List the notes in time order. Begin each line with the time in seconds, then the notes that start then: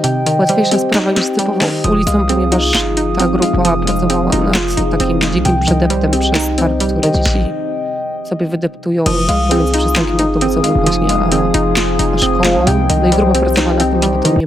Already playing: D#3 G3 C4 D#4 G4 D#5
0.04 C3 G5, closed hi-hat
0.26 D#3 D#5, closed hi-hat
0.49 G3 C5, closed hi-hat
0.71 C4 G4, closed hi-hat
0.94 D#4, snare, clap, closed hi-hat
1.16 C4, snare, closed hi-hat
1.39 G3 G5, closed hi-hat
1.61 D#3 D#5, snare, clap, open hi-hat
1.84 F1 F3 C4 D#4 G#4 D#6, closed hi-hat
2.07 C2 G#3 F5, closed hi-hat
2.29 C4 G#4, closed hi-hat
2.52 D#4 F4, closed hi-hat
2.74 G1 D#4 F4, snare, clap, closed hi-hat
2.97 D#4, closed hi-hat
3.20 C4 D#6, closed hi-hat
3.42 G#3 F5, closed hi-hat
3.53 F1
3.65 F3 D#6, closed hi-hat
3.87 G#3 F5, closed hi-hat
4.10 C4 G#4, closed hi-hat
4.32 F1 D#4 F4, closed hi-hat
4.55 D#4 F4, snare, clap, closed hi-hat
4.77 F1 D#4, closed hi-hat
5.00 F1 C4 D#6, closed hi-hat
5.22 G#3 F5, snare, clap, closed hi-hat
5.34 C2
5.45 C2 C3 C4 G4 G5, closed hi-hat
5.67 C2 D#3 D#5, closed hi-hat
5.90 G3 C5, closed hi-hat
6.13 C4 G4, closed hi-hat
6.35 D#4, snare, clap, closed hi-hat
6.58 C4, closed hi-hat
6.80 G3 G5, closed hi-hat
7.03 D#3 D#5, closed hi-hat
7.14 C2
7.25 kick, snare
9.06 F1 F3 C4 D#4 G#4 D#6, closed hi-hat, crash
9.29 C2 G#3 F5, closed hi-hat
9.51 C4 G#4, closed hi-hat
9.74 D#4 F4, closed hi-hat
9.96 G1 D#4 F4, snare, clap, closed hi-hat
10.19 D#4, closed hi-hat
10.41 C4 D#6, closed hi-hat
10.63 G#3 F5, closed hi-hat
10.75 F1
10.86 F3 D#6, closed hi-hat
11.09 G#3 F5, closed hi-hat
11.32 C4 G#4, closed hi-hat
11.54 F1 D#4 F4, closed hi-hat
11.76 D#4 F4, snare, clap, closed hi-hat
11.99 F1 D#4, closed hi-hat
12.22 F1 C4 D#6, closed hi-hat
12.44 G#3 F5, snare, clap, closed hi-hat
12.56 C2
12.67 C2 C3 G4 G5, closed hi-hat
12.89 C2 D#3 D#5, closed hi-hat
13.12 G3 C5, closed hi-hat
13.35 C4 G4, closed hi-hat
13.57 D#4, snare, clap, closed hi-hat
13.80 C4, closed hi-hat
14.02 G3 G5, closed hi-hat
14.25 D#3 D#5, closed hi-hat
14.36 C2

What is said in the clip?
łatwiejsza sprawa niż z typową ulicą, ponieważ ta grupa pracowała nad takim dzikim przedeptem przez park, które dzieci sobie wydeptują pomiędzy przystankiem autobusowym właśnie a a szkołą. No i grupa pracowała nad tym, żeby to nie,